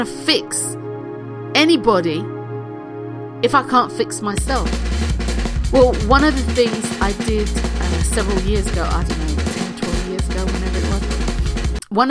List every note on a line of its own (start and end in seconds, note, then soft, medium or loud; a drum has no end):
0.00 4.33 A#2 medium
0.00 4.33 C#4 medium
0.00 4.33 D#4 medium
0.00 4.33 F4 medium
0.00 4.33 G#4 medium
4.37 4.93 A#1 medium
4.37 10.15 A#3 medium
4.37 11.79 C#4 medium
4.37 11.79 F4 medium
4.37 11.79 G#4 medium
4.37 kick loud
4.37 closed hi-hat medium
4.47 snare soft
4.56 closed hi-hat medium
4.65 snare medium
4.73 snare loud
4.73 closed hi-hat medium
4.84 snare soft
4.91 5.11 D#2 loud
4.91 snare soft
4.91 open hi-hat medium
5.01 snare soft
5.10 5.39 A#1 medium
5.10 kick loud
5.10 closed hi-hat medium
5.19 snare soft
5.28 snare soft
5.28 closed hi-hat medium
5.38 5.81 F1 loud
5.38 snare soft
5.45 snare loud
5.45 closed hi-hat medium
5.56 kick loud
5.64 kick medium
5.64 closed hi-hat medium
5.74 snare soft
5.82 6.38 A#1 medium
5.82 kick loud
5.82 closed hi-hat medium
5.93 snare soft
6.00 kick loud
6.00 closed hi-hat medium
6.11 kick medium
6.19 snare loud
6.19 closed hi-hat medium
6.29 snare soft
6.37 6.54 D#2 loud
6.37 closed hi-hat medium
6.48 snare soft
6.55 closed hi-hat medium
6.66 snare soft
6.73 snare loud
6.73 closed hi-hat medium
6.84 snare loud
6.84 closed hi-hat medium
6.91 snare loud
6.91 closed hi-hat medium
7.01 7.09 F1 medium
7.01 snare medium
7.01 closed hi-hat medium
7.09 closed hi-hat medium
7.20 snare medium
7.28 7.84 A#1 medium
7.28 kick loud
7.28 closed hi-hat medium
7.38 snare soft
7.46 closed hi-hat medium
7.56 snare medium
7.64 snare loud
7.64 closed hi-hat medium
7.74 snare medium
7.82 8.03 D#2 loud
7.82 snare soft
7.82 open hi-hat medium
7.92 snare medium
8.01 8.31 A#1 medium
8.01 kick loud
8.01 closed hi-hat medium
8.11 snare soft
8.19 snare soft
8.19 closed hi-hat medium
8.29 8.72 F1 loud
8.29 snare soft
8.37 snare loud
8.37 closed hi-hat medium
8.47 kick medium
8.55 kick loud
8.55 closed hi-hat medium
8.66 snare medium
8.74 9.30 A#1 loud
8.74 kick loud
8.74 closed hi-hat medium
8.83 snare soft
8.91 kick medium
8.91 closed hi-hat medium
9.02 kick medium
9.10 snare loud
9.10 closed hi-hat medium
9.20 snare soft
9.28 9.45 D#2 loud
9.28 closed hi-hat medium
9.37 snare soft
9.46 snare medium
9.46 closed hi-hat medium
9.51 snare medium
9.51 closed hi-hat medium
9.56 snare medium
9.56 closed hi-hat medium
9.61 snare medium
9.61 closed hi-hat medium
9.82 snare medium
9.82 closed hi-hat medium
9.87 snare medium
9.87 closed hi-hat medium
9.92 10.00 F1 medium
9.92 snare medium
9.92 closed hi-hat medium
9.96 snare medium
9.96 closed hi-hat medium
10.19 10.75 A#1 medium
10.19 11.79 D#4 medium
10.19 kick loud
10.19 closed hi-hat medium
10.30 snare medium
10.38 closed hi-hat medium
10.47 snare medium
10.54 snare loud
10.54 closed hi-hat medium
10.65 snare medium
10.73 10.93 D#2 loud
10.73 snare soft
10.73 open hi-hat medium
10.83 snare medium
10.91 11.21 A#1 medium
10.91 kick loud
10.91 closed hi-hat medium
11.01 snare soft
11.10 snare soft
11.10 closed hi-hat medium
11.20 11.63 F1 loud
11.20 snare soft
11.28 snare loud
11.28 closed hi-hat medium
11.38 kick loud
11.46 kick loud
11.46 closed hi-hat medium
11.56 snare medium
11.64 11.79 A#1 medium
11.64 kick loud
11.64 closed hi-hat medium
11.74 snare soft